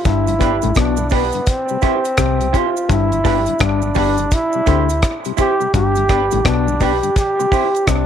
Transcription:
0.05 fingered electric bass G1, clav G2, trombone E4, kick, closed hi-hat, cabasa
0.27 tonewheel organ G2 D3, closed hi-hat, cabasa
0.39 tonewheel organ B3 D4 G4, clean electric guitar D4 G4 B4, kick, closed hi-hat, cabasa
0.62 fingered electric bass A1, tonewheel organ G2 D3, clav A2, closed hi-hat, cabasa
0.75 fingered electric bass B1, clav B2, trombone D4, kick, cross-stick, closed hi-hat, cabasa
0.97 tonewheel organ G2 D3, cabasa
1.10 tonewheel organ B3 D4 G4, clean electric guitar D4 G4 B4, kick, open hi-hat, cabasa
1.14 trombone B3
1.32 tonewheel organ G2 D3, closed hi-hat, cabasa
1.46 trombone C4, kick, closed hi-hat, cabasa
1.69 tonewheel organ C3 G3, cabasa
1.82 tonewheel organ C4 E4 G4, clean electric guitar E4 G4 C5, kick, closed hi-hat, cabasa
2.05 closed hi-hat, cabasa
2.17 fingered electric bass C2, clav C3, kick, cross-stick, closed hi-hat, cabasa
2.41 tonewheel organ C3 G3, closed hi-hat, cabasa
2.53 tonewheel organ C4 E4 G4, clean electric guitar E4 G4 C5, kick, closed hi-hat, cabasa
2.57 trombone F4
2.77 cabasa
2.89 fingered electric bass G1, clav G2, trombone E4, kick, closed hi-hat, cabasa
3.12 tonewheel organ G2 D3, closed hi-hat, cabasa
3.24 fingered electric bass G1, clav G2, tonewheel organ B3 D4 G4, clean electric guitar D4 G4 B4, kick, open hi-hat, cabasa
3.46 tonewheel organ G2 D3, closed hi-hat, cabasa
3.59 fingered electric bass G1, clav G2, trombone D4, kick, cross-stick, closed hi-hat, cabasa
3.82 tonewheel organ G2 D3, cabasa
3.95 fingered electric bass G1, clav G2, tonewheel organ B3 D4 G4, clean electric guitar D4 G4 B4, trombone D4, kick, open hi-hat, cabasa
4.18 tonewheel organ G2 D3, closed hi-hat, cabasa
4.31 trombone E4, kick, closed hi-hat, cabasa
4.53 tonewheel organ C3 G3, cabasa
4.66 fingered electric bass D2, clav D3, tonewheel organ C4 E4 G4, clean electric guitar E4 G4 C5, kick, closed hi-hat, cabasa
4.89 closed hi-hat, cabasa
5.02 kick, cross-stick, closed hi-hat, cabasa
5.25 tonewheel organ C3 G3, closed hi-hat, cabasa
5.37 tonewheel organ C4 E4 G4, clean electric guitar E4 G4 C5, trombone G4, kick, closed hi-hat, cabasa
5.60 tonewheel organ C3 G3, muted clean electric guitar stroke, cabasa
5.74 fingered electric bass G1, clav G2, trombone G4, kick, closed hi-hat, cabasa
5.95 tonewheel organ G2 D3, closed hi-hat, cabasa
6.09 tonewheel organ B3 D4 G4, clean electric guitar D4 G4 B4, kick, cross-stick, closed hi-hat, cabasa
6.31 fingered electric bass A1, tonewheel organ G2 D3, clav A2, closed hi-hat, cabasa
6.45 fingered electric bass B1, clav B2, trombone D4, kick, cross-stick, closed hi-hat, cabasa
6.68 tonewheel organ G2 D3, cabasa
6.80 tonewheel organ B3 D4 G4, clean electric guitar D4 G4 B4, trombone G4, kick, open hi-hat, cabasa
7.03 tonewheel organ G2 D3, closed hi-hat, cabasa
7.16 trombone G4, kick, closed hi-hat, cabasa
7.39 tonewheel organ C3 G3, muted clean electric guitar stroke, cabasa
7.52 tonewheel organ C4 E4 G4, clean electric guitar E4 G4 C5, kick, open hi-hat, cabasa
7.75 closed hi-hat, cabasa
7.87 fingered electric bass C2, clav C3, trombone D4, kick, cross-stick, closed hi-hat, cabasa

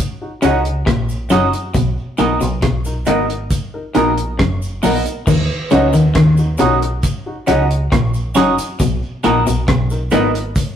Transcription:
0.21 grand piano D#4 F#4
0.42 fingered electric bass C#2, clean electric guitar C#3 C#4 F#4 A#4 D#5, grand piano C#4 D#4 F#4, closed hi-hat, cabasa
0.65 closed hi-hat
0.86 fingered electric bass A#1, clean electric guitar A#2, kick, cross-stick, closed hi-hat
1.09 cabasa
1.30 fingered electric bass F#1, clean electric guitar F#2 C#4 F#4 A#4 D#5, grand piano C#4 D#4 F#4, closed hi-hat, cabasa
1.53 closed hi-hat, cabasa
1.74 fingered electric bass B1, clean electric guitar B2, kick, closed hi-hat, cabasa
2.18 fingered electric bass A#1, clean electric guitar A#2 D#4 F#4 A#4 D#5, grand piano B3 D#4 A#4, closed hi-hat, cabasa
2.41 fingered electric bass B1, clean electric guitar B2, closed hi-hat, cabasa
2.62 fingered electric bass B1, clean electric guitar B2, kick, cross-stick, closed hi-hat
2.85 grand piano D#4 A#4, cabasa
3.05 fingered electric bass G#1, clean electric guitar G#2 D#4 F#4 A#4 D#5, grand piano B3 D#4 A#4, closed hi-hat, cabasa
3.30 closed hi-hat
3.51 kick, closed hi-hat, cabasa
3.74 grand piano D#4 A#4
3.94 fingered electric bass A#1, clean electric guitar A#2 D#4 F#4 A#4 D#5, grand piano B3 D#4 A#4, closed hi-hat, cabasa
4.18 closed hi-hat
4.39 fingered electric bass F#1, clean electric guitar F#2, kick, cross-stick, closed hi-hat
4.62 cabasa
4.83 fingered electric bass A#1, clean electric guitar A#2 D#4 F#4 A#4 D#5, grand piano B3 D#4 A#4, open hi-hat, cabasa
5.06 closed hi-hat, cabasa
5.27 fingered electric bass D#2, clean electric guitar D#3, kick, crash, cabasa
5.70 fingered electric bass C#2, clean electric guitar C#3 C#4 F#4 A#4 D#5, grand piano C#4 D#4 F#4, closed hi-hat, cabasa
5.93 fingered electric bass D#2, clean electric guitar D#3, closed hi-hat, cabasa
6.15 fingered electric bass D#2, clean electric guitar D#3, kick, cross-stick, closed hi-hat
6.37 grand piano D#4 F#4, cabasa
6.58 fingered electric bass B1, clean electric guitar B2 C#4 F#4 A#4 D#5, grand piano C#4 D#4 F#4, closed hi-hat, cabasa
6.82 muted clean electric guitar stroke, closed hi-hat
7.03 kick, closed hi-hat, cabasa
7.26 grand piano D#4 F#4
7.47 fingered electric bass C#2, clean electric guitar C#3 C#4 F#4 A#4 D#5, grand piano C#4 D#4 F#4, closed hi-hat, cabasa
7.71 closed hi-hat
7.92 fingered electric bass A#1, clean electric guitar A#2, kick, cross-stick, closed hi-hat
8.14 cabasa
8.35 fingered electric bass F#1, clean electric guitar F#2 C#4 F#4 A#4 D#5, grand piano C#4 D#4 F#4, closed hi-hat, cabasa
8.58 closed hi-hat, cabasa
8.79 fingered electric bass B1, clean electric guitar B2, kick, closed hi-hat, cabasa
9.23 fingered electric bass A#1, clean electric guitar A#2 B3 F#4 A#4 D#5, grand piano B3 D#4 A#4, closed hi-hat, cabasa
9.47 fingered electric bass B1, clean electric guitar B2, closed hi-hat, cabasa
9.68 fingered electric bass B1, clean electric guitar B2, kick, cross-stick, closed hi-hat
9.90 grand piano D#4 A#4, cabasa
10.11 fingered electric bass G#1, clean electric guitar G#2 B3 F#4 A#4 D#5, grand piano B3 D#4 A#4, closed hi-hat, cabasa
10.34 muted clean electric guitar stroke, closed hi-hat
10.56 kick, closed hi-hat, cabasa

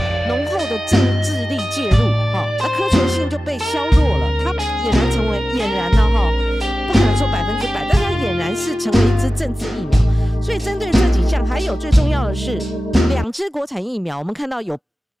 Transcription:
Already playing: fingered electric bass F2, tonewheel organ D#4 G4 A5, lead electric guitar D5
0.59 lead electric guitar D#5, closed hi-hat
0.91 fingered electric bass G2, snare, closed hi-hat
1.58 lead electric guitar D#5, closed hi-hat
1.91 fingered electric bass A2, lead electric guitar D5, kick, closed hi-hat
2.58 lead electric guitar C5, closed hi-hat
2.92 fingered electric bass F2, snare, closed hi-hat
3.59 lead electric guitar A#4, closed hi-hat
3.92 fingered electric bass D2, tonewheel organ G#3 C4 D4, kick, closed hi-hat
4.59 lead electric guitar G#4, closed hi-hat
4.92 fingered electric bass C2, lead electric guitar A#4, snare, closed hi-hat
5.59 lead electric guitar A#4, closed hi-hat
5.93 fingered electric bass A#1, kick, closed hi-hat
6.60 lead electric guitar G4, closed hi-hat
6.93 fingered electric bass G1, lead electric guitar G#4, snare, closed hi-hat
7.60 lead electric guitar G4, closed hi-hat
7.91 fingered electric bass F1, tonewheel organ A3 D#4 G4, kick, closed hi-hat
7.97 lead electric guitar F4
8.60 closed hi-hat
8.92 fingered electric bass G1, snare, closed hi-hat
9.60 snare, closed hi-hat
9.92 fingered electric bass A1, kick, closed hi-hat
10.60 closed hi-hat
10.92 fingered electric bass A#1, snare, closed hi-hat
11.59 closed hi-hat
11.90 fingered electric bass C2, tonewheel organ G#3 A#3 E4, kick, closed hi-hat
12.24 tonewheel organ G3 A3 D#4
12.60 closed hi-hat
12.93 fingered electric bass D#2, snare, closed hi-hat

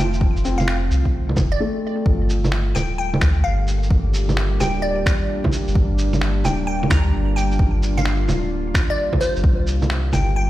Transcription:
Already playing: sub bass F1, ambient pad D#3 F3 A3 C4 F4, synth pluck G5
0.14 shaker
0.21 sub bass F1, kick
0.37 shaker
0.45 felt piano C4, shaker
0.58 synth pluck F5, low bongo, shaker
0.68 finger snap
0.91 sub bass C2, shaker
1.05 kick
1.29 low bongo
1.37 sub bass F1, kick, low bongo, shaker
1.52 synth pluck D5
1.60 felt piano A3
2.06 sub bass G1, felt piano F3, kick
2.26 ambient pad G3, shaker
2.44 ambient pad A#3, low bongo, shaker
2.52 finger snap
2.75 sub bass D1, synth pluck G5, low bongo, shaker
2.98 ambient pad G4, synth pluck G5
3.14 ambient pad D4, low bongo
3.21 sub bass D2, finger snap, kick, low bongo, shaker
3.44 sub bass G1, synth pluck F5
3.68 shaker
3.83 shaker
3.91 sub bass G1, kick
4.14 shaker
4.29 low bongo, shaker
4.37 finger snap
4.60 sub bass D1, felt piano G3, synth pluck G5, low bongo, shaker
4.82 synth pluck D5
5.06 finger snap, kick, shaker
5.44 kick, low bongo
5.52 shaker
5.68 sub bass G1, shaker
5.75 sub bass G1, kick
5.98 shaker
6.13 low bongo, shaker
6.21 finger snap
6.45 sub bass D1, synth pluck G5, low bongo, shaker
6.67 synth pluck G5
6.83 low bongo
6.88 sub bass D2, ambient pad F4, synth pluck A#5, finger snap, kick, low bongo, shaker
7.14 sub bass G1
7.36 synth pluck G5, shaker
7.52 shaker
7.59 sub bass G1, kick
7.83 shaker
7.98 synth pluck F5, low bongo, shaker
8.05 finger snap
8.28 sub bass D1, low bongo, shaker
8.74 finger snap, kick, shaker
8.90 synth pluck D5
9.13 kick, low bongo
9.21 synth pluck C5, shaker
9.36 sub bass G1, shaker
9.44 sub bass C2, ambient pad D#3, kick
9.67 shaker
9.82 low bongo, shaker
9.86 ambient pad G4, finger snap
9.98 ambient pad C4
10.13 sub bass G1, synth pluck G5, low bongo, shaker
10.36 synth pluck G5

